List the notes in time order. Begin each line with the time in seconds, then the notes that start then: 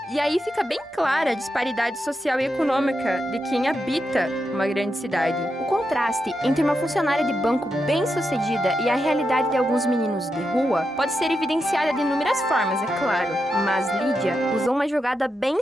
Already playing: A2
0.04 G5
0.21 F5
0.37 F5
0.70 D5
1.04 G3 G5
1.42 A5
2.40 C3 C5
2.74 D5
2.90 F5
3.41 G5
3.74 C3 C5
3.92 G3
4.09 C4
4.27 D4
4.45 G4
5.11 F3 F4 F5
5.18 F5
5.45 G5
5.51 G5
5.71 C6
5.78 A4 A5
5.99 G5
6.28 F5
6.41 D3 D4 D5
6.48 D5
6.62 C5
6.86 F5
6.91 D4 D5
7.08 F4 F5
7.71 D3 D4 D5
7.83 F5
7.89 D5
7.97 G4 F5
8.02 F4 D5
8.06 F5
8.13 F5
8.19 D5
8.35 G4 G5
8.55 F5
8.85 D5
9.01 C4 C5
9.17 A5
9.21 A4
9.51 C4 C5
9.68 D4 D5
10.25 G5
10.32 F3 F5
10.36 F4
10.65 G5
10.70 F5
10.78 G5
10.98 A4 A5
11.16 G5
11.61 G3 G4 G5
11.90 C6
11.95 A4 A5
12.25 C5 C6
12.40 A4 A5
12.71 G5
12.87 F3 F4 F5
13.20 G5
13.50 A4 A5
13.69 G4 G5
13.85 F5
13.99 D4 D5
14.14 C3 C4 C5
14.25 C4 A4
14.30 G3 C4 C5
14.41 C4
14.48 C4
14.54 C4
14.61 C4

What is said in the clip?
E aí fica bem clara disparidade social e econômica de quem habita uma grande cidade. O contraste entre uma funcionária de banco bem-sucedida e a realidade de alguns meninos de rua pode ser evidenciada de inúmeras formas, é claro, mas Lídia usou uma jogada bem